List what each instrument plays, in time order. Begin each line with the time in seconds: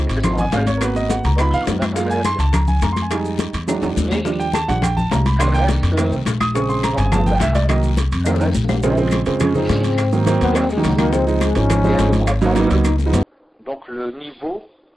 Already playing: grand piano C4 D#4 F4
0.09 upright bass G#1, high bongo, high conga, high timbale, short guiro, maracas
0.24 grand piano C4 D#4 F4 C6, high bongo, high conga, low conga, high timbale, long guiro, claves, maracas
0.38 grand piano G#5, high conga, low conga, maracas
0.52 upright bass G#1, grand piano F5, high bongo, low bongo, high conga, high timbale, low timbale, short guiro, maracas
0.67 grand piano C#5, high bongo, high conga, high timbale, short guiro, maracas
0.77 grand piano A#3 A#4, high bongo, high conga, high timbale
0.82 grand piano B3 F#4 B4, long guiro, claves, maracas
0.95 grand piano D#5, high bongo, high conga, maracas
1.09 grand piano F#5, high bongo, high conga, high timbale, short guiro, maracas
1.24 upright bass C#2, grand piano A#5, high bongo, high conga, high timbale, short guiro, maracas
1.38 grand piano B3 D#4 F4 B5, high bongo, high conga, high timbale, long guiro, claves, maracas
1.53 upright bass F2, grand piano F5, high bongo, high conga, maracas
1.67 upright bass F#2, high bongo, low bongo, high conga, high timbale, low timbale, short guiro, maracas
1.82 high conga, high timbale, short guiro, claves, maracas
1.96 grand piano G#3 A#3 F4 F5, high bongo, high conga, long guiro, maracas
2.10 grand piano G#5, high bongo, high conga, maracas
2.24 grand piano C6, high bongo, high conga, high timbale, short guiro, claves, maracas
2.39 upright bass C#2, grand piano A5, high bongo, high conga, high timbale, short guiro, maracas
2.53 grand piano A#5, high bongo, high conga, low conga, high timbale, long guiro, claves, maracas
2.67 grand piano G#5, high conga, low conga, maracas
2.82 upright bass F2, grand piano A#5, high bongo, low bongo, high conga, high timbale, short guiro, maracas
2.93 grand piano C6, high bongo, high conga, maracas
2.97 high timbale, short guiro
3.02 grand piano G#5
3.11 grand piano G3 G#3 D#4, high bongo, high conga, high timbale, long guiro, claves, maracas
3.25 high bongo, high conga, maracas
3.39 high bongo, high conga, high timbale, short guiro, maracas
3.53 upright bass E2, high bongo, high conga, high timbale, short guiro, maracas
3.67 grand piano F#3 G#3 D4, high bongo, high conga, high timbale, long guiro, claves, maracas
3.82 upright bass E2, high bongo, high conga, high timbale, maracas
3.97 upright bass D#2, low bongo, high conga, short guiro, maracas
4.11 low bongo, high conga, low timbale, short guiro, claves, maracas
4.25 grand piano F3 G3 D4, high bongo, high conga, long guiro, maracas
4.40 grand piano G5, high bongo, high conga, maracas
4.54 grand piano A5, high bongo, high conga, high timbale, short guiro, claves, maracas
4.68 upright bass A#1, grand piano F3 G3 D4 F#5, high bongo, high conga, high timbale, short guiro, maracas
4.82 grand piano G5, high bongo, high conga, low conga, high timbale, long guiro, claves, maracas
4.97 grand piano A5, high conga, low conga, maracas
5.11 upright bass C2, grand piano A#5, high bongo, low bongo, high conga, high timbale, low timbale, short guiro, maracas
5.26 grand piano B5, high bongo, high conga, high timbale, short guiro, maracas
5.39 grand piano D#3 A#3 D4 C6, high bongo, high timbale, long guiro, claves, maracas
5.54 grand piano G5, high bongo, high conga, maracas
5.69 high bongo, high conga, high timbale, short guiro, maracas
5.83 upright bass F2, high bongo, high conga, high timbale, short guiro, maracas
5.97 grand piano D#3 A3 C4, high bongo, high conga, high timbale, long guiro, claves, maracas
6.11 upright bass C2, high bongo, high conga, maracas
6.25 upright bass A#1, high bongo, low bongo, high conga, high timbale, short guiro, maracas
6.40 grand piano D#6, high conga, high timbale, short guiro, claves, maracas
6.54 grand piano C#3 G#3 C4 C#6, high bongo, high conga, long guiro, maracas
6.69 grand piano C6, high bongo, high conga, maracas
6.83 grand piano A#5, high bongo, high conga, high timbale, short guiro, claves, maracas
6.97 upright bass G1, grand piano G#5, high bongo, high conga, high timbale, short guiro, maracas
7.12 grand piano F3 A3 B3 A5, high bongo, high conga, low conga, high timbale, long guiro, claves, maracas
7.27 grand piano G5, high conga, low conga, maracas
7.40 upright bass C2, grand piano E5, high bongo, low bongo, high conga, high timbale, short guiro, maracas
7.55 grand piano D5, high bongo, high conga, high timbale, short guiro, maracas
7.65 grand piano D#3 D5, high bongo, high timbale, claves
7.70 grand piano F#3 A#3 D#5, high conga, long guiro, maracas
7.83 high bongo, high conga, maracas
7.97 high bongo, high conga, high timbale, short guiro, maracas
8.12 upright bass F2, high bongo, high conga, high timbale, short guiro, maracas
8.26 grand piano D#3 A3 C4, high bongo, high conga, high timbale, long guiro, claves, maracas
8.36 high bongo
8.40 high conga, high timbale, maracas
8.45 low bongo
8.55 upright bass A#1, high conga, short guiro, maracas
8.64 low bongo
8.69 high conga, low timbale, short guiro, claves, maracas
8.74 low bongo
8.83 grand piano C#3 F3 G#3 C4, high bongo, long guiro, maracas
8.97 grand piano C#3 F3 G#3 C4, high bongo, high conga, maracas
9.11 high bongo, high conga, high timbale, short guiro, claves, maracas
9.26 upright bass F2, grand piano C#3 F3 G#3 C4, high conga, high timbale, short guiro, maracas
9.40 grand piano C#3 F3 G#3 C#4, high bongo, high conga, low conga, high timbale, long guiro, claves, maracas
9.55 grand piano C#3 F3 G#3 C4, trombone D#4, high conga, low conga, maracas
9.69 upright bass G#2, trombone D4, high bongo, low bongo, high conga, high timbale, short guiro, maracas
9.84 trombone C4, high conga, high timbale, short guiro, maracas
9.98 high bongo, high conga, high timbale, long guiro, claves, maracas
10.12 grand piano D#3 F#3 A#3 C4, high bongo, high conga, maracas
10.26 grand piano D#3 F#3 A#3 C4, high bongo, high conga, high timbale, short guiro, maracas
10.41 upright bass D#2, trombone B3, high bongo, high conga, high timbale, short guiro, maracas
10.55 trombone C4, high bongo, high conga, high timbale, long guiro, claves, maracas
10.70 trombone G#3, high bongo, high conga, maracas
10.77 grand piano D#3 F#3 A#3 D#4
10.84 upright bass C#2, trombone F#3, high bongo, low bongo, high conga, high timbale, short guiro, maracas
10.98 grand piano D#3 F#3 A#3 D#4, trombone A#3, high conga, high timbale, short guiro, claves, maracas
11.13 grand piano F3 G#3 C4 D#4, trombone C4, high bongo, long guiro, maracas
11.27 trombone D#3, grand piano F3 G#3 C4 D#4, high bongo, high conga, maracas
11.41 trombone G#3, high bongo, high conga, high timbale, short guiro, claves, maracas
11.55 upright bass G#1, grand piano F3 G#3 C4 D#4, trombone C#4, high conga, high timbale, short guiro, maracas
11.70 grand piano F3 G#3 C4 D#4, high bongo, high conga, low conga, high timbale, long guiro, claves, maracas
11.84 grand piano F3 G#3 D#4 C5, high conga, low conga, maracas
11.99 upright bass G#1, high bongo, low bongo, high conga, high timbale, short guiro, maracas
12.13 high conga, high timbale, short guiro, maracas
12.27 high bongo, high timbale, long guiro, claves, maracas
12.42 grand piano F#3 A#3 B3 D#4, high bongo, high conga, maracas
12.56 grand piano F#3 A#3 B3 D#4, high bongo, high conga, high timbale, short guiro, maracas
12.70 upright bass C#2, high conga, high timbale, short guiro, maracas
12.84 trombone D#4, low bongo, high conga, high timbale, long guiro, claves, maracas
12.99 trombone G#3, low bongo, high conga, maracas
13.06 grand piano F3 G#3 B3 D#4
13.13 upright bass F#2, trombone B3, low bongo, high conga, high timbale, low timbale, short guiro, maracas